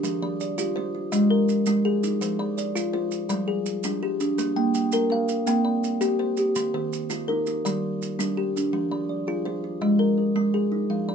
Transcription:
Already playing: D4 G4
0.03 F3 A#4, maracas
0.22 F3 D5
0.40 D5, maracas
0.58 F4 G4, maracas
0.76 F4 C5
0.95 F4
1.12 F3 G#3 D#5, maracas
1.30 A#4
1.49 maracas
1.66 G#3 D#4, maracas
1.85 G#4
2.03 D#4, maracas
2.21 F3 C5, maracas
2.39 F3 D5
2.58 D5, maracas
2.75 F4, maracas
2.93 F4 C5
3.11 maracas
3.29 F3 G3 D5, maracas
3.48 G#4
3.66 maracas
3.83 G3 D4, maracas
4.03 G4
4.20 D4, maracas
4.38 A#3 A#4, maracas
4.56 A#3 G5
4.74 G5, maracas
4.92 A#4, maracas
5.10 A#4 F5
5.28 A#4, maracas
5.46 A#3 C4 G5, maracas
5.65 D5
5.84 maracas
6.01 C4 G4, maracas
6.19 C5
6.37 G4, maracas
6.56 D#3, maracas
6.74 D#3 C5
6.93 maracas
7.10 D#4 F4, maracas
7.28 D#4 A#4
7.47 D#4, maracas
7.65 D#3 G3 D5, maracas
8.02 maracas
8.19 G3 D4, maracas
8.37 G4
8.56 D4, maracas
8.73 F3 A#4
8.91 F3 D5
9.09 D5
9.27 F4 G#4
9.45 F4 C5
9.64 F4
9.81 F3 G#3 D#5
9.99 A#4
10.18 A#4
10.36 G#3 D#4
10.54 G#4
10.72 D#4
10.90 F3 F5
11.09 F3 D5

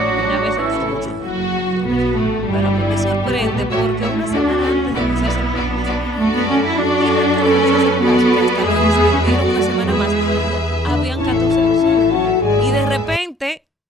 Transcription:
Already playing: A1 A2 F#3 D4 F#4 D6
0.26 F#3 D4
0.58 E3 C#4 E4 A4 C#6
0.91 E3 C#4
1.22 F#1 F#3 F#4
1.84 B1 B3 F#4
2.15 A1 A3
2.46 G1 G3 G4
2.78 E4
3.09 G4
3.24 B1 B3
3.40 A1 A3
3.56 B1 B3
3.71 A1 A3 F#4 G4 C#5 E5
4.02 E4 G4 C#5 E5
4.33 D2 D4 F#4 A4 D5
4.64 C#4 F#4 A4 D5
4.95 B1 B3 E4 F#4 B4 D5
5.26 F#4 B4 D5
5.56 B1 D4 F#4 B4 D5
5.87 F#4 B4 D5
6.17 F#2 A3 F#4 A4 D5
6.34 B3
6.49 C#4
6.64 E4
6.79 D4 F#4 A4 D5
7.40 C#4 A4 B4 D5
8.02 B3 F#4 A4 B4 D5
8.64 E2 G#3 G#4 B4 E5
8.80 A3
8.95 B3
9.11 C#4
9.25 F#2 B3 F#4 A4 D5
9.58 A3
9.75 F#3
9.90 E2 G#3 G#4 B4 E5
10.86 D3 D4
11.17 A1 E3 C#4 E4 C#5 A5
11.33 A3 A4 E5
11.49 C#4 C#5 A5
11.65 A3 A4 E5
11.80 A1 C#4 C#5 A5
11.96 A3 A4 E5
12.11 F#3 C#4 F#4 C#5 A5
12.27 A3 A4 E5
12.42 G#1 G#3 G#4 D5 G#5
12.58 B3 B4 E5
12.73 G#3 D5 G#5
12.89 B3 B4 E5
13.04 G#1 G#3 D5 G#5

